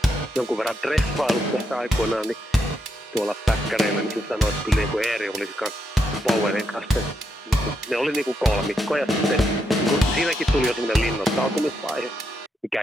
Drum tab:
CC |----------------|----------------|----------------|----------------|
RD |x-x-x-x-x-x-x-x-|x-x-x-x-x-x-x-x-|x-x-x-x-x-x-x-x-|x-x-x-x---------|
SD |-------oo-------|-------oo-------|-------oo-------|-------oo-ooo-oo|
BD |o-----o-----o---|o-----o-----o-o-|------o-----o---|o-----o-----o---|

CC |x---------------|
RD |--x-x-x-x-x-x-x-|
SD |--------o-------|
BD |o--o--o---------|